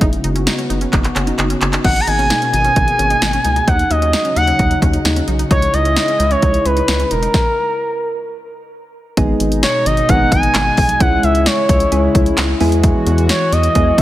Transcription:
Already playing: C#3
0.01 F#1 B3 D#4 F#4, kick, closed hi-hat
0.13 closed hi-hat
0.24 F#1 D#4, closed hi-hat
0.36 C#4, closed hi-hat
0.47 D#4, snare, closed hi-hat
0.59 C#4, closed hi-hat
0.70 F#1 D#4, closed hi-hat
0.81 C#4, closed hi-hat
0.93 F#1 D#4, kick, clap, closed hi-hat
1.04 clap, closed hi-hat
1.16 F#1 C#4, clap, closed hi-hat
1.27 D#4, closed hi-hat
1.39 F#1 D#4, clap, closed hi-hat
1.50 C#4, closed hi-hat
1.61 F#1 D#4, clap, closed hi-hat
1.73 D#4, clap, closed hi-hat
1.84 G#1 B2 A#3 D#4 G#4 F#5, kick, crash
1.96 closed hi-hat
2.00 A#5
2.07 G#1 D#4 G#5, closed hi-hat
2.19 C#4, closed hi-hat
2.30 D#4, snare, closed hi-hat
2.42 C#4, closed hi-hat
2.53 G#1 D#4 G#5, closed hi-hat
2.64 C#4, closed hi-hat
2.76 G#1 D#4, kick, closed hi-hat
2.88 closed hi-hat
2.99 G#1 C#4, closed hi-hat
3.10 D#4, closed hi-hat
3.22 G#1 D#4, snare, closed hi-hat
3.33 C#4, closed hi-hat
3.45 C#2 D#4, closed hi-hat
3.56 D#4, closed hi-hat
3.68 D#2 C#3 F#3 D#4 F#5, kick, closed hi-hat
3.79 closed hi-hat
3.90 D#2 D#4 D#5, closed hi-hat
4.02 C#4, closed hi-hat
4.13 D#4, snare, closed hi-hat
4.25 C#4, closed hi-hat
4.36 D#2 D#4 F#5, closed hi-hat
4.47 C#4, closed hi-hat
4.59 D#2 D#4, kick, closed hi-hat
4.71 closed hi-hat
4.82 D#2 C#4, kick, closed hi-hat
4.93 D#4, closed hi-hat
5.05 D#2 D#4, snare, closed hi-hat
5.16 C#4, closed hi-hat
5.28 B1 D#4, closed hi-hat
5.39 D#4, closed hi-hat
5.51 C#2 G#3 D#4 E4 C#5, kick, closed hi-hat
5.62 closed hi-hat
5.74 C#2 D#4 D#5, closed hi-hat
5.85 C#4, closed hi-hat
5.96 D#4, snare, closed hi-hat
6.08 C#4, closed hi-hat
6.19 C#2 D#4, closed hi-hat
6.31 C#4 C#5, closed hi-hat
6.42 C#2 D#4, kick, closed hi-hat
6.54 closed hi-hat
6.65 C#2 C#4 B4, closed hi-hat
6.77 D#4, closed hi-hat
6.88 C#2 D#4, snare, closed hi-hat
7.00 C#4, closed hi-hat
7.11 E1 D#4 A#4, closed hi-hat
7.23 D#4, closed hi-hat
7.34 kick, snare
9.17 G#1 B2 G#3 B3 D#4 G#4, kick, closed hi-hat
9.40 G#1, closed hi-hat
9.52 closed hi-hat
9.63 C#5, snare, closed hi-hat
9.86 G#1 D#5, closed hi-hat
9.97 closed hi-hat
10.09 G#1 G#3 B3 D#4 G#4 F#5, kick, closed hi-hat
10.32 G#1 G#5, kick, closed hi-hat
10.43 closed hi-hat
10.55 G#1, snare, clap, closed hi-hat
10.77 B1, kick, open hi-hat
10.89 closed hi-hat
11.00 C#2 C#3 G#3 C#4 E4 G#4 F#5, kick, closed hi-hat
11.23 C#2 E5, closed hi-hat
11.35 closed hi-hat
11.46 C#5, snare, closed hi-hat
11.69 C#2, kick, closed hi-hat
11.80 closed hi-hat
11.92 C#2 G#3 C#4 E4 G#4, closed hi-hat
12.15 C#2, kick, closed hi-hat
12.26 closed hi-hat
12.38 C#2, snare, clap, closed hi-hat
12.60 E2 E3 G#3 B3 E4 F#4 G#4, open hi-hat
12.72 closed hi-hat
12.84 kick, closed hi-hat
13.06 E2, closed hi-hat
13.18 closed hi-hat
13.29 C#5, snare, closed hi-hat
13.52 E2 D#5, closed hi-hat
13.63 closed hi-hat
13.75 E2 G#3 B3 E4 G#4, kick, closed hi-hat

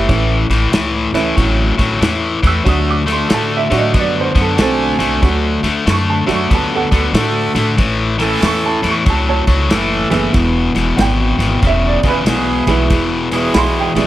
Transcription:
Already playing: G4 E5
0.08 A1 A2 E3 A3 C#4 E4, kick, snare, ride
0.50 A1 A2 E3, snare, ride
0.72 C#2 A2 E3, snare, ride
1.13 C#2 A2 E3 A3 C#4 E4, snare, ride
1.37 A1 A2 F#3, kick, snare, ride
1.78 A1 A2 F#3, kick, snare, ride
2.01 E2 A2 E3, snare, ride
2.43 E2 A2 E3, kick, snare, ride
2.47 E6
2.64 D2 D3 F#3 A3 D4 F#4, kick, snare, ride
2.69 D#6
2.91 D6
3.06 D3 A3 D4 F#4 A4, snare, ride
3.12 C6
3.29 A2 D3 A3, snare, ride
3.34 A5
3.57 E5
3.70 A2 D3 F#3 A3 D4 F#4, snare, ride
3.78 D#5
3.93 F#2 D3 B3, kick, snare, ride
3.99 D5
4.21 C5
4.35 F#2 D3 B3, kick, snare, ride
4.42 A4
4.57 B1 D3 A3 C4 D4 F#4 G#5, snare, ride
4.61 A4
4.99 B1 D3 A3, snare, ride
5.22 D2 D3 F#3 A3 D4 F#4, kick, snare, ride
5.63 D2 D3 A3, snare, ride
5.86 F#2 D3 A3, snare, ride
5.90 C#6
6.10 A5
6.26 F#2 D3 F#3 A3 D4 F#4, snare, ride
6.33 C#6
6.50 D2 D3 B3, kick, snare, ride
6.55 A5
6.75 A4 F#5
6.91 D2 D3 B3 D4 F#4 A4, kick, snare, ride
7.13 A2 D3 A3 D4 F#4 A4, snare, ride
7.55 A2 D3 A3, snare, ride
7.77 A1 A2 E3, kick, snare, ride
8.18 A2 E3 C#4 E4 A4, snare, ride
8.42 E2 A2 E3 C#6, snare, ride
8.66 A5
8.82 E2 A2 E3, snare, ride
8.89 C#6
9.06 C#2 A2 F#3, kick, snare, ride
9.10 A5
9.29 C#5 A5
9.47 C#2 A2 F#3, kick, snare, ride
9.69 F#1 A2 E3 C#4 E4 A4, snare, ride
10.10 F#1 A2 E3 B3 E4 G#4, snare, ride
10.33 E1 E2 B2, kick, snare, ride
10.74 E1 E2 B2, snare, ride
10.96 G#1 E2 B2 F#5, snare, ride
11.01 G5
11.38 G#1 E2 B2, snare, ride
11.62 E1 E2 C#3, kick, snare, ride
11.67 E5
11.88 D5
12.03 E1 E2 C#3 B3 E4 G#4, kick, snare, ride
12.09 B4
12.25 B1 E2 B2 B3 E4 G#4, snare, ride
12.67 B1 E2 B2 E3 G#3 B3 E4, kick, snare, ride
12.90 E1 E2 B2, kick, snare, ride
13.31 E2 B2 B3 E4 G#4, snare, ride
13.54 B1 E2 B2 B5 C6, snare, ride
13.80 G5
13.95 B1 E2 B2 E3 G#3 B3 E4, snare, ride
14.00 D5

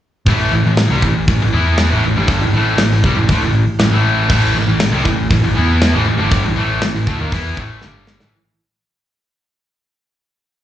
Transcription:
0.26 A1 A2 E3 A3, kick, open hi-hat
0.51 A1 A2 E3
0.65 A1 A2 E3
0.77 snare, open hi-hat
0.90 C2 C3 G3
1.02 A1 A2 E3, kick
1.28 A1 A2 E3, kick, open hi-hat
1.42 A1 A2 E3
1.53 E2 E3 B3 E4
1.77 snare, open hi-hat
1.91 A1 A2 E3
2.04 A1 A2 E3
2.16 G1 G2 D3 G3
2.27 kick, open hi-hat
2.41 A1 A2 E3
2.53 A1 A2 E3 A3
2.78 A1 A2 E3, snare, open hi-hat
2.92 A1 A2 E3
3.04 C2 C3 G3, kick
3.18 A1 A2 E3
3.28 D2 D3 A3, kick, open hi-hat
3.42 A1 A2
3.46 E3
3.79 A1 A2 E3, snare, open hi-hat
3.91 A1 A2 E3 A3
4.30 A1 A2 E3 A3, kick, crash
4.55 A1 A2 E3
4.68 A1 A2 E3
4.80 snare, open hi-hat
4.92 C2 C3 G3
5.05 A1 A2 E3, kick
5.31 A1 A2 E3, kick, open hi-hat
5.43 A1 A2 E3
5.57 E2 E3 B3 E4
5.81 snare, open hi-hat
5.94 A1 A2 E3
6.07 A1 A2 E3
6.17 G1 G2 D3 G3
6.31 kick, open hi-hat
6.44 A1 A2 E3
6.56 A1 A2 E3 A3
6.81 A1 A2 E3, snare, open hi-hat
6.96 A1 A2 E3
7.06 D2 D3 A3, kick
7.20 D#2 D#3 A#3
7.32 E2 E3 B3 E4, kick, open hi-hat
7.57 A1 A2 E3 A3, kick
7.81 G1 G2 D3 G3, snare
8.07 snare
8.20 A1 A2 E3, snare

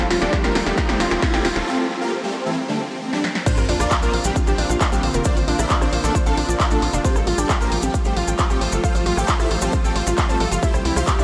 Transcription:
Already playing: F3 G3 A3, riser
0.10 F1 F4, snare, open hi-hat
0.22 F1 D4 G4 A4 D5 G5, snare, closed hi-hat
0.33 F4 G4, kick, snare, closed hi-hat
0.44 F1 A#3 F4 G4 A#4 C5, snare, closed hi-hat
0.55 F1 F4 G5, snare, open hi-hat
0.66 F1 G3 A3 C4 G4, snare, closed hi-hat
0.78 F4, kick, snare, closed hi-hat
0.89 F1 G3 A3 C4 G4 C5, snare, closed hi-hat
1.00 F1 F4, snare, open hi-hat
1.11 F1 F4 G5, snare, closed hi-hat
1.22 F4, kick, snare, closed hi-hat
1.33 F1 G3 A3 C4 G4 G5, snare, closed hi-hat
1.45 F1 F4 C5, snare, open hi-hat
1.56 F1 F4 A4, snare, closed hi-hat
1.67 A3 C4 F4 A4
1.78 C4
1.90 C4
2.01 A#3 F4 G4 A#4
2.12 C4
2.23 G3 A3 C4 G4
2.34 C4
2.46 E3 A3 C4 E4
2.57 C4
2.68 D3 G3 A3 D4
2.79 C4
2.90 C4
3.02 C4
3.13 D3 G3 A3 D4, snare
3.24 C4, snare
3.35 C4, snare
3.46 D3 A#3 C4 D4 F4 C5, kick, closed hi-hat, crash, sub drop, cabasa
3.57 A#1 F4 A#4, cross-stick, closed hi-hat, cabasa
3.69 A#1 D4 F4, open hi-hat
3.80 A#1 D4 F4 A#4 D5 F5, cross-stick, closed hi-hat, cabasa
3.91 F4, kick, clap, closed hi-hat, cabasa
4.02 A#1 A#3 D4 F4 A#4 C5, closed hi-hat, cabasa
4.13 A#1 F4 F5, open hi-hat
4.24 A#1 G3 C4 D4 G4, closed hi-hat, cabasa
4.36 F4, kick, closed hi-hat, cabasa
4.47 A#1 G3 C4 D4 G4 C5, closed hi-hat, cabasa
4.58 A#1 D4 F4, open hi-hat
4.70 A#1 F4 F5, closed hi-hat, cabasa
4.81 D4 F4, kick, clap, closed hi-hat, cabasa
4.92 A#1 G3 C4 D4 G4 F5, closed hi-hat, cabasa
5.03 A#1 F4 C5, open hi-hat
5.14 F1 F4 A#4, closed hi-hat, cabasa
5.25 D4 F4 A#4 C5 D5, kick, closed hi-hat, cabasa
5.37 A#1 F4 C5, open hi-hat, cabasa
5.48 A#1 D4 F4, open hi-hat
5.59 A#1 E4 A#4 C5 D5 E5, cross-stick, closed hi-hat, cabasa
5.70 F4 D5, kick, clap, closed hi-hat, cabasa
5.81 A#1 C4 D4 F4 C5, cross-stick, closed hi-hat, cabasa
5.93 A#1 F4 C5, open hi-hat
6.04 A#1 A3 D4 F4 A4, closed hi-hat, cabasa
6.15 F4 C5, kick, closed hi-hat, cabasa
6.26 A#1 A3 D4 F4 A4 F5, closed hi-hat, cabasa
6.37 A#1 D4 F4, open hi-hat
6.48 A#1 F4 D5, closed hi-hat, cabasa
6.60 F4 D5, kick, clap, closed hi-hat, cabasa
6.71 A#1 A3 D4 F4 A4, closed hi-hat, cabasa
6.82 A#1 F4, open hi-hat
6.93 F1 D4 F4, closed hi-hat, cabasa
7.04 F3 G3 A3 C4 F4 G4 A4 C5, kick, closed hi-hat, cabasa
7.16 A1 F4 A4, cross-stick, closed hi-hat, cabasa
7.27 A1 F4, open hi-hat
7.38 A1 D4 G4 A4 D5 G5, cross-stick, closed hi-hat, cabasa
7.49 F4 G4, kick, clap, closed hi-hat, cabasa
7.60 A1 A#3 F4 G4 A#4 C5, closed hi-hat, cabasa
7.72 A1 F4 G5, open hi-hat
7.82 A1 G3 A3 C4 G4, closed hi-hat, cabasa
7.94 F4, kick, closed hi-hat, cabasa
8.05 A1 G3 A3 C4 G4 C5, closed hi-hat, cabasa
8.16 A1 F4, open hi-hat
8.28 A1 F4 G5, closed hi-hat, cabasa
8.38 F4, kick, clap, closed hi-hat, cabasa
8.50 A1 G3 A3 C4 G4 G5, closed hi-hat, cabasa
8.61 A1 F4 C5, open hi-hat
8.72 G1 F4 A4, closed hi-hat, cabasa
8.84 F4 A4 C5 F5, kick, closed hi-hat, cabasa
8.95 A1 F4 C5, open hi-hat, cabasa
9.06 A1 F4, open hi-hat
9.17 A1 G4 A4 C5 F5 G5, cross-stick, closed hi-hat, cabasa
9.28 F4 F5, kick, clap, closed hi-hat, cabasa
9.40 A1 E4 F4 A4 C5 E5, cross-stick, closed hi-hat, cabasa
9.51 A1 F4 C5, open hi-hat
9.62 A1 C4 F4 G4 A4 C5, closed hi-hat, cabasa
9.73 F4 C5, kick, closed hi-hat, cabasa
9.84 A1 A3 C4 F4 A4 G5, closed hi-hat, cabasa
9.96 A1 F4 C5, open hi-hat
10.07 A1 F4, closed hi-hat, cabasa
10.17 F4 F5, kick, clap, closed hi-hat, cabasa
10.29 A1 A3 C4 F4 A4 C5, closed hi-hat, cabasa
10.40 A1 F4 A4, open hi-hat
10.51 G1 F4, closed hi-hat, cabasa
10.63 E3 C4 E4 G4 C5 E5, kick, closed hi-hat, cabasa
10.74 C2 G4 C5, cross-stick, closed hi-hat, cabasa
10.85 C2 E4 G4, open hi-hat
10.96 C2 F4 G4 C5 F5 C6, cross-stick, closed hi-hat, cabasa
11.07 G4, kick, clap, closed hi-hat, cabasa
11.19 C2 D4 E4 G4 D5 E5, closed hi-hat, cabasa

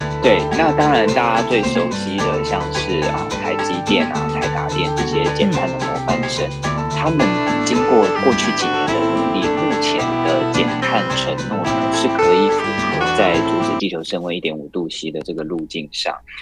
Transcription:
Already playing: D2 D3 B4
0.00 A3 D4 E4
0.10 maracas
0.24 D2 E4 A4, closed hi-hat, maracas
0.39 G4, closed hi-hat, maracas
0.51 E4 F#4, kick, cross-stick, closed hi-hat, high conga, low agogo, maracas
0.64 D2 A4, maracas
0.79 A3 D4 B4, cross-stick, closed hi-hat, muted conga, low agogo, maracas
0.94 A1, closed hi-hat, maracas
1.07 C2 C3 C5, kick, closed hi-hat, muted conga, maracas
1.12 G4
1.23 maracas
1.35 E4 A4, cross-stick, closed hi-hat, muted conga, low conga, low agogo, maracas
1.49 C2 G4, closed hi-hat, maracas
1.63 F#4 C5, kick, closed hi-hat, high conga, maracas
1.75 cross-stick, low agogo
1.91 G2 G3 D4 B4, closed hi-hat, maracas
2.07 closed hi-hat
2.18 D2 D3 E4 D5, kick, cross-stick, closed hi-hat, muted conga, high conga, low agogo, maracas
2.33 A4, maracas
2.46 D2 E4, closed hi-hat, maracas
2.60 B4, closed hi-hat, maracas
2.74 E4 B4, kick, cross-stick, closed hi-hat, low conga, low agogo, maracas
2.89 D2, maracas
3.02 A3 D4 A4, closed hi-hat, muted conga, low agogo, maracas
3.17 A1, closed hi-hat, maracas
3.30 G1 G2 G4 B4, kick, closed hi-hat, muted conga, maracas
3.45 A4, maracas
3.59 D4 A4, cross-stick, closed hi-hat, muted conga, low agogo
3.72 G1 G4, closed hi-hat, maracas
3.86 G4 A4, kick, closed hi-hat, high conga, maracas
4.00 G4, cross-stick, low agogo
4.15 D2 D3 B3 A4, closed hi-hat, high conga, maracas
4.29 closed hi-hat
4.42 D2 D3 A4 B4, kick, cross-stick, closed hi-hat, low agogo, maracas
4.56 maracas
4.69 D2 A4, closed hi-hat, maracas
4.83 G4, closed hi-hat, maracas
4.97 F#4 A4, kick, cross-stick, closed hi-hat, high conga, low agogo, maracas
5.11 D2 A4, maracas
5.24 D4 F#4 B4, cross-stick, closed hi-hat, muted conga, low agogo, maracas
5.39 A1, closed hi-hat, maracas
5.52 C2 C3 G4 C5, kick, closed hi-hat, muted conga, maracas
5.67 maracas
5.79 G4 A4, cross-stick, closed hi-hat, muted conga, low conga, low agogo, maracas
5.95 C2 G4, closed hi-hat, maracas
6.09 B2 C5, kick, closed hi-hat, high conga, maracas
6.22 cross-stick, low agogo, maracas
6.36 C#2 B4, closed hi-hat, maracas
6.50 closed hi-hat, maracas
6.63 D2 D3 E4 D5, kick, cross-stick, closed hi-hat, muted conga, high conga, low agogo, maracas
6.77 A4, maracas
6.90 D2 E4, closed hi-hat, maracas
7.06 B4, kick, closed hi-hat, maracas
7.19 B1 A3 D4 E4 B4, kick, cross-stick, closed hi-hat, low conga, low agogo, maracas
7.34 maracas
7.47 A1 A3 D4 A4, closed hi-hat, muted conga, high conga, low agogo, maracas
7.61 closed hi-hat, maracas
7.74 G1 G2 D3 B3 D4 A4 B4, kick, maracas
7.78 D4 G4, muted conga
8.03 D4 A4, cross-stick, closed hi-hat, muted conga, low agogo, maracas
8.15 G2 G4
8.20 E4
8.31 D3 B3, kick, high conga, maracas
8.44 G#1 G4, cross-stick, low agogo, maracas
8.59 D4 F#4 B4, closed hi-hat, maracas
8.74 A4, maracas
8.86 A1 A2 A3 C4 E4, kick, cross-stick, muted conga, low agogo, maracas
9.01 A4, maracas
9.15 C4 G4, closed hi-hat, high conga
9.30 F#1
9.42 F#1 E3 A3 D4 A4, kick, cross-stick, muted conga, high conga, low agogo, maracas
9.57 G4, maracas
9.71 A4, cross-stick, closed hi-hat, low agogo, maracas
9.86 maracas
9.98 B1 B2 G3 B3 E4 G4, kick, muted conga, maracas
10.11 G4
10.25 G3, cross-stick, closed hi-hat, muted conga, low agogo, maracas
10.40 B2 A4
10.54 E3 G3 B3 D4 B4, kick, high conga, low conga, maracas
10.68 B1 G4, cross-stick, low agogo, maracas
10.82 G3 C4, closed hi-hat, maracas
10.96 B4, maracas
11.10 C2 C3 G3 C5, kick, cross-stick, muted conga, low agogo, maracas
11.25 maracas
11.38 C4 B4, closed hi-hat, high conga, maracas
11.52 A1 A4
11.64 A1 B2 C4 E4 G4, kick, cross-stick, muted conga, high conga, low agogo, maracas
11.81 maracas
11.93 A2 A4, closed hi-hat, low agogo, maracas
12.08 G4, maracas
12.18 G2 D4 A4 B4
12.22 G1 D3 B3 D4 G4, kick, muted conga, maracas
12.49 B3 A4, cross-stick, closed hi-hat, muted conga, low agogo, maracas
12.59 E4 G4
12.64 G2 D4 G4
12.78 F#2, kick, high conga, maracas
12.91 E2 G4, cross-stick, low agogo, maracas
13.00 D4 F#4
13.05 G2 B4, closed hi-hat, maracas
13.18 A4, maracas
13.27 E4
13.31 A1 A2 E3 C4, muted steel-string acoustic guitar stroke, kick, cross-stick, muted conga, low agogo, maracas
13.36 C4
13.45 A4, maracas
13.60 C4 G4, closed hi-hat, high conga, maracas
13.76 F#1

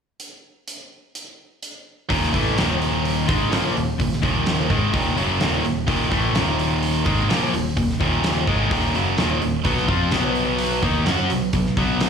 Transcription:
0.20 closed hi-hat
0.68 closed hi-hat
1.15 closed hi-hat
1.63 closed hi-hat
2.09 D#1 D#2 A#2 D#3, kick, open hi-hat
2.23 snare
2.33 A1 A2 E3 A3, kick, open hi-hat
2.56 D#1 D#2 A#2 D#3, snare, open hi-hat
2.82 open hi-hat
3.05 open hi-hat
3.27 G#1 G#2 D#3 G#3, kick, open hi-hat
3.51 A#1 A#2 F3 A#3, snare, open hi-hat
3.75 D#1 D#2 A#2, open hi-hat
3.98 D#1 D#2 A#2, kick, open hi-hat
4.12 snare
4.22 D#1 D#2 A#2 D#3, kick, open hi-hat
4.46 snare, open hi-hat
4.69 G#1 G#2 D#3 G#3, kick, open hi-hat
4.93 D#1 D#2 A#2 D#3, kick, open hi-hat
5.17 F#1 F#2 C#3 F#3, open hi-hat
5.40 D#1 D#2 A#2 D#3, snare, open hi-hat
5.63 D#1 D#2 A#2, open hi-hat
5.87 D#1 D#2 A#2 D#3, kick, open hi-hat
6.11 A1 A2 E3 A3, kick, open hi-hat
6.34 D#1 D#2 A#2 D#3, snare, open hi-hat
6.59 open hi-hat
6.83 open hi-hat
7.06 G#1 G#2 D#3 G#3, kick, open hi-hat
7.28 A#1 A#2 F3 A#3, snare, open hi-hat
7.53 D#1 D#2 A#2, open hi-hat
7.77 D#1 D#2 A#2, kick, open hi-hat
7.90 snare
8.00 D#1 D#2 A#2 D#3, kick, open hi-hat
8.24 snare, open hi-hat
8.47 G#1 G#2 D#3 G#3, kick, open hi-hat
8.71 D#1 D#2 A#2 D#3, kick, open hi-hat
8.95 F#1 F#2 C#3 F#3, open hi-hat
9.18 D#1 D#2 A#2 D#3, snare, open hi-hat
9.42 D#1 D#2 A#2, open hi-hat
9.65 B1 B2 F#3 B3, kick, open hi-hat
9.77 snare
9.88 F2 F3 C4 F4, kick, open hi-hat
10.12 B1 B2 F#3 B3, snare, open hi-hat
10.35 open hi-hat
10.59 open hi-hat
10.82 D#2 D#3 A#3 D#4, kick, open hi-hat
11.06 F#2 F#3 C#4 F#4, snare, open hi-hat
11.30 B1 B2 F#3, open hi-hat
11.53 B1 B2 F#3, kick, open hi-hat
11.66 snare
11.77 B1 B2 F#3 B3, kick, open hi-hat
12.00 snare, open hi-hat

